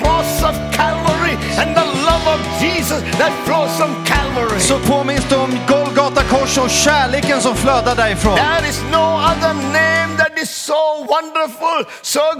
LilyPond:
<<
  \new Staff \with { instrumentName = "Steel-string acoustic guitar" } { \time 6/8 \key e \minor \tempo 4. = 58 <d a d' fis'>8 <a d' fis'>8 <d a d' fis'>8 <d a d' fis'>8 <d a d' fis'>8 <a d' fis'>8 | <e, b, e g b g'>16 <e g b g'>16 <e g b g'>16 <e g b g'>8. <e, b, e g b g'>16 <e g b g'>16 <e g b g'>16 <e g b g'>8. | <b, fis b d' fis'>16 <b d' fis'>16 <fis b d' fis'>16 <b d' fis'>8. <b, fis b d' fis'>16 <b d' fis'>16 <fis b d' fis'>16 <b d' fis'>8. | <d fis a d' fis'>16 <a d' fis'>16 <fis a d' fis'>16 <a d' fis'>8. <d fis a d' fis'>16 <a d' fis'>16 <fis a d' fis'>16 <a d' fis'>8. |
<g, d g b d' g'>16 <g b d' g'>16 <g b d' g'>16 <g b d' g'>8. <g, d g b d' g'>16 <g b d' g'>16 <g b d' g'>16 <g b d' g'>8. | }
  \new Staff \with { instrumentName = "Fingered electric bass" } { \clef bass \time 6/8 \key e \minor d8 d,2 r8 | e,4 e,8 r8 e4 | b,,8 b,,8 b,2 | d,4 d,8 r8 a,,4 |
g,,8 g,,8 g,2 | }
  \new DrumStaff \with { instrumentName = "Drums" } \drummode { \time 6/8 <bd cymr>8 <bd cymr>8 cymr8 <cymr sn>8 cymr8 sn16 sn16 | <cymc bd>8 cymr8 cymr8 <cymr sn>8 cymr8 cymr8 | <bd cymr>8 cymr8 cymr8 <bd cymr sn>8 cymr8 cymr8 | <cymc bd>8 cymr8 cymr8 <cymr sn>8 cymr8 cymr8 |
<bd cymr>8 cymr8 cymr8 <bd cymr sn>8 cymr8 cymr8 | }
>>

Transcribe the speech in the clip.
cross of Calvary and the love of Jesus that flows from Calvary. så påminns du om Golgata kors och kärleken som flödar därifrån. There is no other name that is so wonderful, so